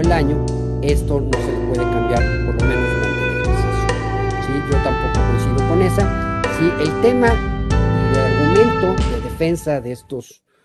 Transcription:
<<
  \new Staff \with { instrumentName = "Tenor saxophone" } { \time 6/8 \key a \minor \tempo 4. = 47 r2 f'8 c''8 | b'4 g'4 g'8 a'8 | g'8 g'8 e'8 d'8 g'8 g'8 | a'2 r4 | }
  \new Staff \with { instrumentName = "Tine electric piano" } { \time 6/8 \key a \minor <b, f d' a'>4 r8 <b, f d' f'>4 r8 | <b, f d' a'>4 r8 <b, f d' e'>4 r8 | <a, g c' b'>4 r8 <a, g c' g'>4 r8 | <a, g c' b'>4 r2 | }
  \new Staff \with { instrumentName = "Fingered electric bass" } { \clef bass \time 6/8 \key a \minor b,,4 a,,4. bes,,8 | b,,4 a,,4 g,,8 gis,,8 | a,,4 g,,4. gis,,8 | a,,4 g,,8 r4. | }
  \new DrumStaff \with { instrumentName = "Drums" } \drummode { \time 6/8 <hh bd>8 hh8 <hh bd>8 <hh ss>8 hh8 <hh bd>8 | <hh bd>8 hh8 <hh bd>8 <hh ss>8 hh8 <hh bd>8 | <hh bd>8 hh8 <hh bd>8 <hh ss>8 hh8 <hh bd>8 | <hh bd>8 hh8 hh8 <bd sn>4. | }
>>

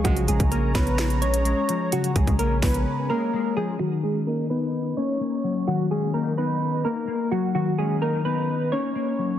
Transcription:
<<
  \new Staff \with { instrumentName = "Analog synth pad" } { \time 4/4 \key ees \minor \tempo 4 = 128 <aes' des'' bes''>1~ | <aes' des'' bes''>1 | r1 | r1 |
r1 | }
  \new Staff \with { instrumentName = "Synth keys" } { \time 4/4 \key ees \minor <ges ges'>8 <aes aes'>8 <bes bes'>8 <ces' ces''>4 <des' des''>4. | <ges ges'>8 <aes aes'>8 <bes bes'>8 <ces' ces''>4 <bes bes'>4 <aes aes'>8 | <ges ges'>8 <aes aes'>8 <bes bes'>8 <ces' ces''>4 <des' des''>4. | <ges ges'>8 <aes aes'>8 <bes bes'>8 <ces' ces''>4 <bes bes'>4 <ges ges'>8 |
<ges ges'>8 <aes aes'>8 <bes bes'>8 <ces' ces''>4 <des' des''>4. | }
  \new Staff \with { instrumentName = "Clean electric guitar" } { \time 4/4 \key ees \minor des8 aes8 des'8 des'4 aes8 aes8 f8 | des8 aes8 des'8 des'4 aes8 aes8 f8 | ees8 des'8 ees'8 ees'4 bes8 bes8 ges8 | ees8 des'8 ees'8 ees'4 bes8 bes8 ges8 |
ees8 des'8 ees'8 ees'4 bes8 bes8 ges8 | }
  \new Staff \with { instrumentName = "Brass ensemble" } { \clef bass \time 4/4 \key ees \minor <des f aes>4 r2. | r1 | r1 | r1 |
r1 | }
  \new Staff \with { instrumentName = "808-style bass" } { \clef bass \time 4/4 \key ees \minor bes,,8 bes,,16 bes,,8. bes,,4.~ bes,,16 r8. | r8 bes,,16 bes,,8. bes,,8 r2 | r1 | r1 |
r1 | }
  \new DrumStaff \with { instrumentName = "Drums" } \drummode { \time 4/4 <hh bd>16 hh16 hh16 <hh bd>16 hh8 <hc hh bd sn>16 hh16 <hc hh sn>16 hh16 hh16 hh16 hh8 hh8 | hh16 hh16 <hh bd>16 <hh bd>16 hh8 <hc hho bd sn>16 hh16 r4 r4 | r4 r4 r4 r4 | r4 r4 r4 r4 |
r4 r4 r4 r4 | }
>>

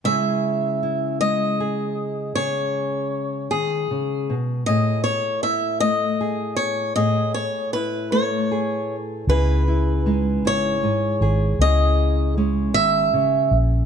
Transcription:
<<
  \new Staff \with { instrumentName = "Steel-string acoustic guitar" } { \time 6/8 \key cis \minor \tempo 4. = 52 e''4. dis''4. | cis''4. gis'4 r8 | dis''8 cis''8 e''8 dis''4 cis''8 | dis''8 cis''8 b'8 cis''4 r8 |
b'4. cis''4. | dis''4 r8 e''4 r8 | }
  \new Staff \with { instrumentName = "Nylon-string guitar" } { \time 6/8 \key cis \minor << { <gis cis' e' gis'>4 e'4 gis'4 | gis'2. | gis'4 e'4 gis'4 | gis'4 e'4 gis'4 |
<dis' e' gis'>8 e'8 dis'8 e'8 dis'8 gis'8 | <cis' e' gis'>4 cis'2 | } \\ { cis4. gis4. | cis4. dis8 cis8 b,8 | a,4. a4. | a,4. a4. |
cis4 gis4 gis,4 | cis4 gis8 dis8 cis8 r8 | } >> }
  \new Staff \with { instrumentName = "Fingered electric bass" } { \clef bass \time 6/8 \key cis \minor r2. | r2. | r2. | r2. |
cis,4. gis,,4 gis,,8 | cis,4. gis,,4 ais,,8 | }
>>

